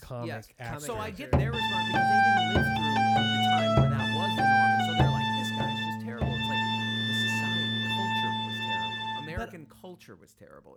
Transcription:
1.33 6.20 A2 medium
1.33 frame drum medium
1.53 1.96 A5 medium
1.53 frame drum soft
1.73 frame drum soft
1.94 2.37 G5 loud
1.94 frame drum medium
2.37 2.57 F#5 medium
2.55 2.76 G5 medium
2.55 frame drum medium
2.76 2.96 A5 medium
2.76 frame drum soft
2.96 3.17 G5 medium
2.96 frame drum soft
3.16 3.58 F#5 medium
3.16 frame drum medium
3.58 3.78 E5 medium
3.77 frame drum medium
3.98 4.39 A5 medium
3.98 frame drum soft
4.18 frame drum soft
4.38 4.79 G5 medium
4.38 frame drum medium
4.79 5.00 F#5 medium
4.99 5.81 A5 medium
4.99 frame drum medium
5.20 frame drum soft
5.60 frame drum medium
6.21 9.18 A2 medium
6.21 9.18 A5 medium
6.21 frame drum medium

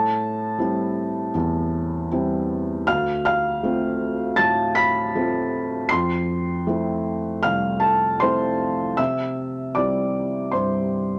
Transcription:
0.00 0.56 A2 medium
0.00 1.30 A4 medium
0.00 1.34 A5 medium
0.58 1.30 G3 soft
0.58 1.30 C4 soft
0.58 1.31 E4 medium
1.34 2.08 E2 medium
2.12 2.83 G3 soft
2.12 2.83 C4 medium
2.12 2.84 E4 medium
2.87 3.61 D2 medium
2.87 3.23 F5 medium
2.87 3.24 F6 loud
3.25 4.35 F5 medium
3.25 4.38 F6 medium
3.63 4.34 A3 medium
3.63 4.35 C4 medium
3.63 4.35 F4 medium
4.36 5.12 A2 medium
4.36 4.73 A5 medium
4.36 4.75 A6 medium
4.75 5.87 B5 medium
4.75 5.90 B6 loud
5.15 5.87 A3 medium
5.15 5.88 C4 soft
5.15 5.88 F4 medium
5.89 6.65 F2 medium
5.89 7.40 C6 medium
5.89 7.43 C7 medium
6.67 7.40 A3 medium
6.67 7.40 C4 soft
6.67 7.41 E4 medium
7.43 8.19 C2 medium
7.43 7.80 F5 medium
7.43 7.82 F6 medium
7.80 8.18 A4 medium
7.80 8.20 A5 medium
8.20 8.95 A3 soft
8.20 8.95 C4 soft
8.20 8.95 E4 medium
8.20 8.95 C5 medium
8.20 8.98 C6 medium
8.97 9.74 C3 medium
8.97 9.72 E5 medium
8.97 9.75 E6 medium
9.75 10.51 G3 soft
9.75 10.51 C4 soft
9.75 10.51 E4 soft
9.75 10.50 D5 medium
9.75 10.54 D6 medium
10.52 11.18 G2 soft
10.52 11.18 C5 medium
10.52 11.18 C6 medium

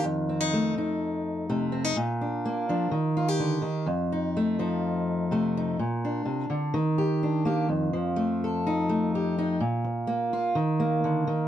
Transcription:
0.00 1.95 F2 medium
0.00 0.76 D#3 medium
0.29 0.41 C4 soft
0.41 0.76 D#4 soft
0.53 1.48 A3 medium
0.77 1.72 D#4 soft
0.77 muted steel-string acoustic guitar stroke medium
1.50 1.94 C3 medium
1.50 1.94 A3 soft
1.72 1.84 C4 medium
1.84 1.96 D#4 soft
1.96 2.92 A#2 medium
2.21 2.68 D4 soft
2.45 2.90 A#3 medium
2.69 2.90 F3 medium
2.69 2.89 D4 medium
2.91 3.61 D#3 medium
3.17 3.28 F4 medium
3.28 3.87 G4 soft
3.40 3.63 D3 medium
3.62 3.86 D#3 medium
3.86 5.78 F2 medium
4.12 4.58 D#4 soft
4.37 5.31 A3 medium
4.59 5.76 F3 medium
4.59 5.55 D#4 medium
5.31 5.76 C3 medium
5.31 5.76 A3 medium
5.57 5.77 D#4 medium
5.79 6.25 A#2 medium
6.05 6.73 D4 soft
6.25 6.49 C3 medium
6.50 6.74 D3 medium
6.74 7.93 D#3 medium
6.98 7.45 G4 medium
7.23 7.67 D4 medium
7.45 7.67 A#3 medium
7.45 7.67 G4 medium
7.69 9.60 F2 medium
7.93 9.58 F3 medium
8.16 8.88 A3 medium
8.44 9.14 A4 medium
8.67 9.37 D#4 medium
8.89 9.58 A3 medium
9.15 9.59 G4 medium
9.39 9.59 D#4 medium
9.60 10.56 A#2 medium
9.84 muted steel-string acoustic guitar stroke medium
10.07 10.53 A#3 medium
10.33 10.56 F4 medium
10.55 11.26 D#3 medium
10.80 11.47 A#3 medium
11.04 11.28 D3 medium
11.27 11.47 D#3 medium

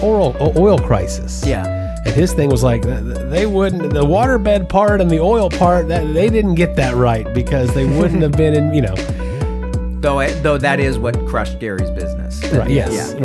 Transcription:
0.00 0.25 B1 loud
0.00 0.32 D5 medium
0.00 downlifter medium
0.24 0.36 A1 medium
0.24 closed hi-hat medium
0.35 0.45 B1 medium
0.35 0.55 C#5 medium
0.45 0.69 B1 loud
0.45 kick medium
0.56 0.76 B4 medium
0.56 closed hi-hat medium
0.67 0.77 F#2 medium
0.78 1.40 B1 loud
0.78 0.98 B4 loud
0.78 kick loud
0.78 closed hi-hat medium
1.00 1.19 D5 medium
1.10 closed hi-hat medium
1.43 1.87 F#2 loud
1.43 1.63 E5 medium
1.43 kick loud
1.43 closed hi-hat medium
1.64 2.05 E5 medium
1.64 closed hi-hat medium
1.86 2.17 A1 medium
1.97 closed hi-hat medium
2.07 2.27 C#5 medium
2.07 snare loud
2.07 clap loud
2.18 2.41 B1 loud
2.18 kick medium
2.18 closed hi-hat medium
2.29 2.49 B4 medium
2.40 2.50 D3 medium
2.50 2.82 B1 loud
2.50 2.70 A4 loud
2.50 kick loud
2.50 closed hi-hat medium
2.72 2.92 B4 medium
2.83 3.71 B1 loud
2.83 kick medium
2.83 closed hi-hat medium
3.15 3.35 C#5 medium
3.15 closed hi-hat medium
3.37 3.78 C#5 medium
3.37 snare loud
3.37 clap medium
3.37 closed hi-hat medium
3.69 3.90 F#3 loud
3.69 closed hi-hat medium
3.80 4.00 B4 medium
3.91 4.14 B1 loud
3.91 kick medium
4.01 4.21 A4 medium
4.01 closed hi-hat medium
4.12 4.23 B2 medium
4.23 4.65 B1 loud
4.23 4.43 A4 loud
4.23 kick loud
4.23 closed hi-hat medium
4.45 4.65 C#5 medium
4.55 closed hi-hat medium
4.88 5.43 B1 loud
4.88 5.08 D5 medium
4.88 kick loud
4.88 closed hi-hat medium
5.09 5.50 D5 medium
5.09 closed hi-hat medium
5.42 5.54 D2 loud
5.42 closed hi-hat medium
5.52 5.63 B1 loud
5.52 5.73 C#5 medium
5.52 snare loud
5.52 clap loud
5.63 5.87 B1 loud
5.63 kick medium
5.63 closed hi-hat medium
5.74 5.94 B4 medium
5.85 5.95 D2 medium
5.95 6.19 B1 loud
5.95 6.16 A4 loud
5.95 kick loud
5.95 closed hi-hat medium
6.17 6.28 D3 loud
6.17 6.37 C#5 medium
6.28 7.16 B1 loud
6.28 kick medium
6.28 closed hi-hat medium
6.61 6.80 D5 medium
6.61 closed hi-hat medium
6.82 7.23 D5 medium
6.82 snare loud
6.82 clap medium
6.82 closed hi-hat medium
7.14 7.27 A1 loud
7.14 closed hi-hat medium
7.25 7.36 B1 loud
7.25 7.45 C#5 medium
7.36 7.59 B1 loud
7.36 kick medium
7.47 7.67 B4 medium
7.47 closed hi-hat medium
7.58 7.68 F#2 medium
7.68 8.31 B1 loud
7.68 7.88 B4 loud
7.68 kick loud
7.68 closed hi-hat medium
7.90 8.10 D5 medium
8.01 closed hi-hat medium
8.33 8.78 F#2 loud
8.33 8.53 E5 medium
8.33 kick loud
8.33 closed hi-hat medium
8.55 8.96 E5 medium
8.55 closed hi-hat medium
8.76 9.07 A1 loud
8.87 closed hi-hat medium
8.98 9.18 C#5 medium
8.98 snare loud
8.98 clap loud
9.09 9.32 B1 loud
9.09 kick medium
9.09 closed hi-hat medium
9.19 9.39 B4 medium
9.30 9.41 D3 medium
9.41 9.72 B1 loud
9.41 9.61 A4 loud
9.41 kick loud
9.41 closed hi-hat medium
9.63 9.83 B4 medium
9.73 10.61 B1 loud
9.73 kick medium
9.73 closed hi-hat medium
10.06 10.26 C#5 medium
10.06 closed hi-hat medium
10.27 10.68 C#5 medium
10.27 snare loud
10.27 clap medium
10.27 closed hi-hat medium
10.60 10.80 F#3 loud
10.60 closed hi-hat medium
10.71 10.91 B4 medium
10.81 11.05 B1 loud
10.81 kick medium
10.92 11.12 A4 medium
10.92 closed hi-hat medium
11.03 11.13 B2 medium
11.14 11.55 B1 loud
11.14 11.34 A4 loud
11.14 kick loud
11.14 closed hi-hat medium
11.36 11.56 C#5 medium
11.46 closed hi-hat medium
11.79 12.34 B1 loud
11.79 11.99 D5 medium
11.79 kick loud
11.79 closed hi-hat medium
12.00 12.41 D5 medium
12.00 closed hi-hat medium
12.32 12.45 D2 loud
12.32 closed hi-hat medium
12.43 12.54 B1 loud
12.43 12.63 C#5 medium
12.43 snare loud
12.43 clap loud
12.54 12.77 B1 loud
12.54 kick medium
12.54 closed hi-hat medium
12.65 12.85 B4 medium
12.76 12.86 D2 loud
12.83 13.18 A3 medium
12.83 13.18 B3 medium
12.83 13.18 D4 medium
12.83 13.06 A4 loud
12.83 closed hi-hat medium
12.88 13.18 F#4 medium
12.88 13.18 A4 medium
13.08 13.18 C#5 medium

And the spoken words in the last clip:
oil, oil crisis. Yeah. And his thing was like th- th- they wouldn't the waterbed part and the oil part that they didn't get that right because they wouldn't have been in you know Though, I, though that is what crushed Gary's business. That- right yes Yeah.